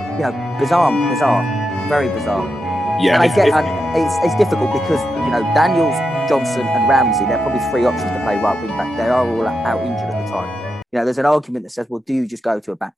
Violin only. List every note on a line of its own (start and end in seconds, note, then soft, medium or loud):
0.00 0.33 A4 medium
0.31 1.69 B4 medium
1.69 1.95 A4 medium
1.93 2.18 C#5 medium
2.16 2.38 D5 medium
2.39 4.44 B4 medium
4.48 5.18 C#5 loud
5.17 7.26 B4 medium
7.27 8.71 A4 medium
8.69 9.41 D5 medium
9.39 10.11 C#5 medium
10.11 10.82 B4 medium